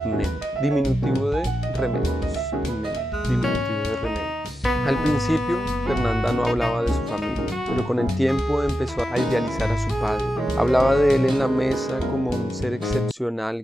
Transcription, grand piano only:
0.00 0.12 E5 medium
0.12 0.22 D#3 medium
0.12 0.22 G#3 medium
0.12 0.23 C#4 medium
0.12 0.22 F#4 medium
0.12 0.23 G#4 medium
0.25 0.42 B4 medium
0.41 0.53 D#5 medium
0.56 0.72 E5 loud
0.71 0.78 C#5 medium
1.02 1.13 D#3 medium
1.02 1.13 G#3 medium
1.02 1.13 C#4 medium
1.02 1.13 F#4 medium
1.34 1.44 G#5 medium
1.47 1.63 F#5 medium
1.63 1.74 D#5 medium
1.77 1.93 E5 medium
1.93 2.32 D#3 medium
1.93 2.32 G#3 medium
1.93 2.33 C#4 medium
1.93 2.33 F#4 medium
1.93 2.04 G#4 medium
2.06 2.23 B4 medium
2.22 2.34 D#5 medium
2.36 2.52 E5 medium
2.52 2.63 D#3 medium
2.52 2.63 G#3 medium
2.52 2.63 C#4 medium
2.52 2.63 F#4 medium
2.52 2.65 G#4 medium
2.68 2.84 B4 medium
2.84 2.95 D#5 loud
2.96 3.23 E5 medium
3.42 3.53 B2 medium
3.42 3.53 E3 medium
3.42 3.53 A#3 medium
3.42 3.53 D#4 medium
3.42 3.54 F#4 medium
4.95 5.05 E3 medium
4.95 5.05 A#3 medium
4.95 5.06 D#4 medium
4.95 5.06 G#4 medium
4.95 5.06 B4 medium
5.85 5.96 C#3 medium
5.85 5.96 F#3 medium
5.85 5.96 B3 medium
5.85 5.96 E4 medium
5.85 5.96 G#4 medium
6.28 6.44 D#3 medium
6.28 6.44 G#3 soft
6.28 6.44 C#4 soft
6.28 6.44 F#4 soft
6.28 6.45 A#4 medium
6.88 7.04 D#3 medium
6.88 7.04 G#3 medium
6.88 7.04 C#4 medium
6.88 7.04 F#4 medium
6.88 7.05 G#4 medium
7.37 7.47 D#3 medium
7.37 7.47 G#3 medium
7.37 7.47 C#4 medium
7.37 7.47 F#4 medium
7.37 7.47 A#4 medium
7.67 7.77 C#3 medium
7.67 7.77 F#3 medium
7.67 7.77 B3 medium
7.67 7.77 E4 medium
7.67 7.78 G#4 medium
7.97 8.07 C#3 medium
7.97 8.07 F#3 medium
7.97 8.07 B3 medium
7.97 8.07 E4 medium
7.97 8.07 G#4 medium
9.16 9.56 D#3 medium
9.16 9.56 G#3 medium
9.16 9.56 C#4 medium
9.16 9.56 F#4 medium
9.16 9.57 B4 medium
10.37 10.77 E3 medium
10.37 10.77 A#3 medium
10.37 10.77 D#4 medium
10.37 10.77 G#4 medium
10.37 10.77 C#5 medium
10.80 10.96 D#3 medium
10.80 10.96 G#3 medium
10.80 10.96 C#4 medium
10.80 10.96 F#4 medium
10.80 10.97 B4 medium
11.39 11.56 D#3 medium
11.39 11.56 G#3 soft
11.39 11.56 C#4 medium
11.39 11.57 F#4 soft
11.39 11.56 B4 medium
11.71 11.87 D#3 medium
11.71 11.87 G#3 medium
11.71 11.87 C#4 medium
11.71 11.87 F#4 medium
11.71 11.87 B4 medium
12.00 12.17 C#3 medium
12.00 12.17 F#3 medium
12.00 12.17 B3 medium
12.00 12.17 E4 medium
12.00 12.17 A#4 medium
12.30 12.75 D#3 medium
12.30 12.76 G#3 medium
12.30 12.76 C#4 medium
12.30 12.76 F#4 medium
12.30 12.76 B4 medium

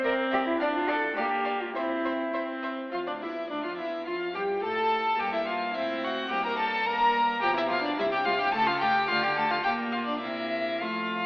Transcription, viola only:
0.05 0.54 C4 medium
0.60 1.11 D4 medium
1.17 1.69 A#3 medium
1.76 2.29 C4 medium
2.34 2.87 C4 medium
2.92 3.07 F4 medium
3.07 3.13 D4 soft
3.23 3.31 E4 soft
3.51 3.65 D4 medium
3.64 3.81 F4 soft
3.79 4.09 E4 medium
4.07 4.34 F4 medium
4.35 4.63 G4 medium
4.64 5.19 A4 medium
5.19 5.77 A#3 medium
5.76 6.33 C4 medium
6.31 6.87 A#3 medium
6.88 7.42 A#3 medium
7.42 7.50 F3 medium
7.71 7.79 F3 medium
7.99 8.07 G3 medium
8.26 8.34 G3 medium
8.54 8.62 A3 medium
8.82 8.90 A3 medium
9.11 9.19 A3 medium
9.38 9.46 A3 medium
9.66 10.18 A#3 medium
10.22 10.83 A#3 medium
10.81 11.26 A3 medium

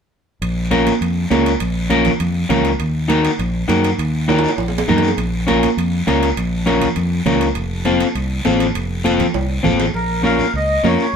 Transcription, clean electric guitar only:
0.71 0.92 C#4 medium
0.71 0.92 F4 medium
0.71 0.92 A#4 medium
1.30 1.52 C#4 medium
1.30 1.52 F4 medium
1.30 1.52 A#4 medium
1.90 2.11 C#4 medium
1.90 2.11 F4 medium
1.90 2.11 A#4 medium
2.49 2.70 C#4 medium
2.49 2.71 F4 medium
2.49 2.71 A#4 medium
3.08 3.30 D#4 medium
3.08 3.30 F#4 medium
3.08 3.30 A#4 medium
3.68 3.89 D#4 medium
3.68 3.89 F#4 medium
3.68 3.90 A#4 medium
4.28 4.49 D#4 medium
4.28 4.49 F#4 medium
4.28 4.49 A#4 medium
4.88 5.09 D#4 medium
4.88 5.09 F#4 medium
4.88 5.09 A#4 medium
5.47 5.68 C#4 medium
5.47 5.68 F4 medium
5.47 5.68 A#4 loud
6.07 6.28 C#4 medium
6.07 6.28 F4 medium
6.07 6.28 A#4 medium
6.66 6.87 C#4 medium
6.66 6.87 F4 medium
6.66 6.88 A#4 medium
7.26 7.47 C#4 medium
7.26 7.47 F4 medium
7.26 7.47 A#4 medium
7.85 8.06 C4 medium
7.85 8.07 F4 medium
7.85 8.07 A4 medium
8.45 8.66 C4 medium
8.45 8.66 F4 medium
8.45 8.66 A4 medium
9.04 9.25 C4 medium
9.04 9.26 F4 medium
9.04 9.26 A4 medium
9.63 9.85 C4 medium
9.63 9.85 F4 medium
9.63 9.85 A4 medium
10.23 10.44 C#4 medium
10.23 10.45 F4 medium
10.23 10.45 A#4 medium
10.83 11.04 C#4 medium
10.83 11.05 F4 medium
10.83 11.05 A#4 medium

